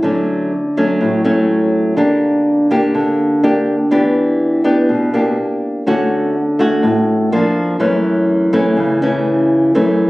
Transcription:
0.03 0.98 D3 medium
0.03 0.51 F#3 medium
0.03 0.52 A3 medium
0.03 0.52 C#4 medium
0.77 1.21 F#3 medium
0.77 1.21 A3 medium
0.77 1.22 C#4 medium
1.01 1.95 A2 medium
1.24 1.94 F#3 medium
1.24 1.94 A3 medium
1.24 1.94 C#4 medium
1.97 2.92 D3 medium
1.97 2.66 A#3 medium
1.97 2.67 D4 medium
1.97 2.67 G4 medium
2.71 3.40 A#3 medium
2.71 3.40 D4 medium
2.71 3.40 G4 medium
2.95 3.90 D3 medium
3.43 3.75 A#3 medium
3.43 3.75 D4 medium
3.43 3.75 G4 medium
3.91 4.86 E3 medium
3.91 4.61 B3 medium
3.91 4.61 D4 medium
3.91 4.61 G4 medium
4.64 5.09 B3 medium
4.64 5.10 D4 medium
4.64 5.10 G4 medium
4.89 5.35 B2 medium
5.14 5.83 A#3 medium
5.14 5.83 D4 medium
5.14 5.83 G4 medium
5.87 6.81 D3 medium
5.87 6.35 A3 medium
5.87 6.35 C#4 medium
5.87 6.35 F#4 medium
6.59 7.28 A3 medium
6.59 7.29 C#4 medium
6.59 7.29 F#4 medium
6.83 7.30 A2 medium
7.32 7.77 F3 medium
7.32 7.77 A#3 medium
7.32 7.78 D4 medium
7.80 8.75 F#2 medium
7.80 8.49 E3 medium
7.80 8.50 A3 medium
7.80 8.50 C#4 medium
8.53 8.98 E3 medium
8.53 8.98 A3 medium
8.53 8.99 C#4 medium
8.77 9.73 C#3 medium
9.02 9.71 E3 medium
9.02 9.72 A3 medium
9.02 9.72 C#4 medium
9.75 10.09 F#2 medium
9.75 10.09 E3 medium
9.75 10.09 A3 medium
9.75 10.09 C#4 medium

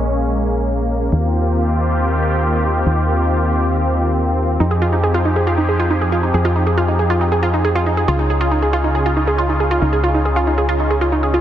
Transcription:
0.00 1.10 A#1 medium
0.00 1.09 G#3 medium
0.00 4.56 A#3 medium
0.00 1.09 C#4 medium
1.12 2.84 D#2 medium
1.12 4.57 D#3 medium
1.12 8.04 C4 medium
1.12 4.57 F4 medium
1.12 4.57 G4 medium
2.86 4.58 D#2 medium
4.60 6.32 F2 medium
4.60 8.04 F3 medium
4.60 4.65 D#4 medium
4.60 11.40 D#4 medium
4.60 8.04 G4 medium
4.60 11.40 G#4 medium
4.71 4.75 G#4 medium
4.82 4.89 F4 medium
4.93 4.97 D#4 medium
5.04 5.08 G#4 medium
5.14 5.21 F4 medium
5.25 5.30 D#4 medium
5.36 5.41 G#4 medium
5.47 5.54 F4 medium
5.58 5.62 D#4 medium
5.69 5.73 G#4 medium
5.80 5.86 F4 loud
5.90 5.95 D#4 medium
6.01 6.06 G#4 medium
6.12 6.19 F4 medium
6.23 6.28 D#4 medium
6.34 8.06 F2 medium
6.34 6.39 G#4 medium
6.45 6.52 F4 loud
6.56 6.60 D#4 medium
6.67 6.71 G#4 medium
6.78 6.84 F4 medium
6.88 6.93 D#4 medium
6.99 7.04 G#4 medium
7.10 7.17 F4 medium
7.21 7.25 D#4 medium
7.32 7.36 G#4 medium
7.43 7.49 F4 medium
7.54 7.58 D#4 medium
7.65 7.69 G#4 medium
7.75 7.82 F4 medium
7.86 7.91 D#4 medium
7.97 8.02 G#4 medium
8.08 9.80 C#2 medium
8.08 11.40 C#3 medium
8.08 11.40 C#4 medium
8.08 11.40 F4 medium
8.08 8.15 F4 medium
8.19 8.23 D#4 medium
8.30 8.34 G#4 medium
8.41 8.47 F4 medium
8.51 8.56 D#4 medium
8.62 8.67 G#4 medium
8.73 8.80 F4 loud
8.84 8.89 D#4 medium
8.95 8.99 G#4 medium
9.06 9.12 F4 medium
9.17 9.21 D#4 medium
9.27 9.32 G#4 medium
9.38 9.45 F4 loud
9.49 9.54 D#4 medium
9.60 9.65 G#4 medium
9.71 9.78 F4 loud
9.82 11.40 C#2 medium
9.82 9.86 D#4 medium
9.93 9.97 G#4 medium
10.04 10.10 F4 medium
10.14 10.19 D#4 medium
10.25 10.30 G#4 medium
10.36 10.43 F4 loud
10.47 10.52 D#4 medium
10.58 10.62 G#4 medium
10.69 10.76 F4 loud
10.80 10.84 D#4 medium
10.90 10.95 G#4 medium
11.01 11.08 F4 loud
11.12 11.17 D#4 medium
11.23 11.28 G#4 medium
11.34 11.40 F4 medium

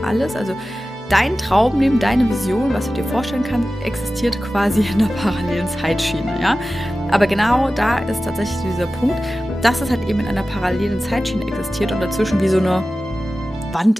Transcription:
0.00 0.29 E2 medium
0.00 1.46 C3 medium
0.00 1.47 C3 medium
0.00 1.51 A3 medium
0.00 4.66 A3 medium
0.00 1.52 B3 medium
0.00 1.52 C4 medium
0.00 1.52 D4 medium
0.00 1.06 A4 medium
0.00 0.27 B4 medium
0.00 1.52 B4 medium
0.00 1.52 C5 loud
0.00 1.51 D5 loud
0.00 0.27 B5 loud
0.29 1.06 A1 loud
0.29 1.48 A4 medium
0.29 1.48 A5 medium
1.09 1.47 D2 medium
1.49 2.06 G1 loud
1.49 4.67 G3 medium
1.49 2.69 G3 medium
1.49 1.91 A3 medium
1.49 4.67 D4 medium
1.49 3.07 G4 medium
1.49 3.07 G5 medium
1.90 2.28 A3 medium
1.90 2.31 A4 medium
2.10 2.66 G1 medium
2.30 2.68 B3 medium
2.30 2.70 B4 medium
2.70 3.46 D2 medium
2.70 3.06 G3 medium
2.70 3.07 A3 soft
2.70 3.08 C4 medium
2.70 3.07 B4 medium
2.70 3.11 C5 medium
3.09 3.87 D4 medium
3.09 4.66 B4 medium
3.09 3.86 D5 loud
3.09 4.67 B5 medium
3.50 3.87 G1 loud
3.90 4.31 A1 medium
4.31 4.68 C2 medium
4.69 5.26 F1 loud
4.69 13.78 D3 medium
4.69 5.86 F3 medium
4.69 7.87 F3 medium
4.69 5.50 D4 medium
4.69 7.87 D4 medium
4.69 5.86 E4 medium
4.69 7.06 A4 medium
4.69 7.06 A5 medium
5.10 5.20 C4 medium
5.10 5.19 C5 medium
5.30 5.86 F1 loud
5.48 5.88 D4 medium
5.48 5.90 D5 medium
5.87 6.66 A1 medium
5.87 6.26 F3 medium
5.87 6.26 D4 medium
5.87 6.28 E4 medium
5.87 6.30 E5 loud
6.27 7.05 F5 loud
6.32 7.07 F4 medium
6.70 7.46 F1 loud
7.10 7.89 B4 medium
7.10 7.88 B5 medium
7.50 7.88 B1 loud
7.50 7.82 D4 medium
7.50 7.84 D5 medium
7.82 7.89 F5 medium
7.88 8.46 E1 loud
7.88 9.06 A3 medium
7.88 9.49 A3 medium
7.88 9.06 B3 medium
7.88 11.08 B3 medium
7.88 9.06 E4 medium
7.88 9.47 A4 medium
7.88 9.05 E5 loud
7.88 9.47 A5 loud
8.50 9.06 E1 medium
9.09 9.48 B1 medium
9.09 9.49 E4 medium
9.09 10.26 E5 loud
9.49 9.87 E1 loud
9.49 10.03 G#3 medium
9.49 11.08 G#3 medium
9.49 10.03 B3 medium
9.49 10.03 E4 medium
9.49 11.07 B4 medium
9.49 11.07 B5 medium
9.90 10.27 E1 medium
10.30 10.67 G#1 medium
10.70 11.07 E1 medium
10.70 11.08 B3 medium
10.70 11.11 B4 medium
11.10 11.66 A1 loud
11.10 13.78 A3 medium
11.10 13.78 C4 medium
11.10 11.49 C4 medium
11.10 11.90 E4 medium
11.10 13.46 C5 medium
11.10 11.52 C5 medium
11.10 13.46 C6 loud
11.52 11.82 D4 medium
11.52 11.85 D5 loud
11.70 12.26 A1 loud
11.83 11.90 F5 medium
11.91 12.28 E4 medium
11.91 12.32 E5 loud
12.31 13.06 E2 medium
12.31 12.68 D4 medium
12.31 12.72 D5 loud
12.70 13.78 E4 medium
12.70 13.78 E5 loud
13.11 13.78 A1 loud
13.50 13.78 A4 medium
13.50 13.78 A5 medium

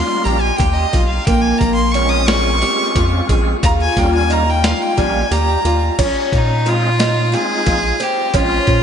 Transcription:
0.00 0.40 G3 medium
0.00 0.40 A#3 medium
0.00 0.40 C#4 medium
0.00 0.19 F4 medium
0.00 0.40 F4 medium
0.00 0.26 C6 medium
0.24 0.52 A#1 loud
0.24 0.53 G4 medium
0.24 0.42 A#5 medium
0.24 closed hi-hat medium
0.40 0.58 G#5 medium
0.56 0.85 D#2 medium
0.56 0.86 G4 medium
0.56 0.74 G5 medium
0.56 kick medium
0.56 closed hi-hat medium
0.73 1.06 D#5 medium
0.93 1.19 B1 loud
0.93 1.20 F4 medium
0.93 kick medium
0.93 closed hi-hat medium
1.07 1.26 F5 medium
1.25 1.53 A#1 medium
1.25 1.81 A#3 loud
1.25 1.43 G5 medium
1.25 kick loud
1.25 closed hi-hat medium
1.41 1.59 G#5 medium
1.58 2.64 A#1 loud
1.58 1.74 A#5 medium
1.58 kick medium
1.58 closed hi-hat medium
1.75 1.93 C6 medium
1.91 2.61 G#3 medium
1.91 2.61 C4 medium
1.91 2.22 C#4 medium
1.91 2.61 F4 medium
1.91 2.10 C#6 medium
1.91 closed hi-hat medium
1.96 2.62 C#4 medium
2.09 2.27 D#6 loud
2.26 2.55 G#4 medium
2.26 3.28 C#6 loud
2.26 snare loud
2.26 closed hi-hat medium
2.62 3.56 G#3 medium
2.62 3.56 C4 medium
2.62 3.57 C#4 soft
2.62 3.56 F4 medium
2.62 2.89 G4 medium
2.62 snare soft
2.62 closed hi-hat medium
2.96 3.21 F2 loud
2.96 3.23 F4 medium
2.96 kick loud
2.96 snare soft
2.96 closed hi-hat medium
3.29 3.55 A#1 medium
3.29 3.56 G#4 medium
3.29 kick medium
3.29 closed hi-hat medium
3.63 3.89 D#2 medium
3.63 4.17 F4 loud
3.63 3.71 A#5 loud
3.63 kick loud
3.63 closed hi-hat medium
3.81 4.00 G#5 loud
3.97 4.74 D#2 medium
3.97 4.44 G3 medium
3.97 4.44 A#3 medium
3.97 4.44 C#4 medium
3.97 4.44 F4 medium
3.97 4.14 G5 medium
3.97 kick medium
3.97 snare soft
3.97 closed hi-hat medium
4.15 4.33 G#5 medium
4.30 4.57 D#4 medium
4.30 4.51 A#5 medium
4.30 closed hi-hat medium
4.50 4.67 G5 loud
4.64 4.91 F4 medium
4.64 4.83 F5 medium
4.64 snare loud
4.64 closed hi-hat medium
4.82 4.99 G5 medium
4.97 5.24 A#1 medium
4.97 5.24 G3 medium
4.97 5.21 G3 medium
4.97 5.22 A#3 medium
4.97 5.22 C#4 medium
4.97 5.22 F4 medium
4.97 5.33 G#5 medium
4.97 kick medium
4.97 closed hi-hat medium
5.31 5.57 D#2 medium
5.31 5.58 G4 medium
5.31 5.99 A#5 medium
5.31 closed hi-hat medium
5.65 5.90 D#2 medium
5.65 5.92 F4 medium
5.65 closed hi-hat medium
5.99 6.11 A#1 medium
5.99 6.52 C#4 medium
5.99 kick loud
5.99 closed hi-hat medium
5.99 crash medium
6.03 6.37 C#4 medium
6.32 7.35 A#2 medium
6.32 6.70 D#4 medium
6.32 kick medium
6.32 closed hi-hat medium
6.66 6.89 G#3 medium
6.66 6.90 C4 medium
6.66 6.90 D#4 medium
6.66 6.93 F4 medium
6.66 6.90 F4 medium
6.66 7.36 F4 loud
6.66 closed hi-hat medium
6.99 7.26 D#4 medium
6.99 snare medium
6.99 closed hi-hat medium
7.32 7.80 G#3 medium
7.32 7.80 C4 medium
7.32 7.80 D#4 soft
7.32 7.59 F4 medium
7.32 7.81 F4 medium
7.32 8.04 G#4 loud
7.32 snare soft
7.32 closed hi-hat medium
7.66 7.93 A#1 loud
7.66 7.94 F4 medium
7.66 kick loud
7.66 snare soft
7.66 closed hi-hat medium
8.00 8.27 C4 medium
8.00 8.35 G4 medium
8.00 closed hi-hat medium
8.34 8.60 A#1 loud
8.34 8.58 G#3 medium
8.34 8.58 C4 medium
8.34 8.83 C#4 medium
8.34 8.58 C#4 medium
8.34 8.83 F4 loud
8.34 8.58 F4 medium
8.34 kick loud
8.34 closed hi-hat medium
8.67 8.83 A#2 medium
8.67 kick medium
8.67 closed hi-hat medium

